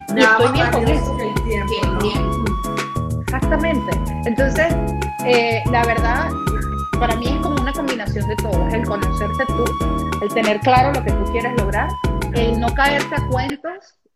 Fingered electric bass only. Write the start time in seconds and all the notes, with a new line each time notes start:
0.55 C#2
1.36 C#2
1.83 B1
2.15 C#2
2.96 D#2
3.28 B1
3.42 C#2
3.91 D#2
4.38 D#2
4.70 C#2
5.66 C#2
5.98 D#2
6.47 C#2
6.93 C#2
7.25 D#2
8.07 C#2
8.38 C#2
8.53 D#2
9.02 D#2
9.48 C#2
9.81 D#2
10.76 C#2
11.58 C#2
12.04 B1
12.36 C#2
13.17 C#2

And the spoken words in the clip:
y estoy bien con eso. Que el tiempo, Exactamente. Entonces, eh, la verdad, para mí es como una combinación de todo. Es el conocerte tú, el tener claro lo que tú quieres lograr, el no caerte a cuentos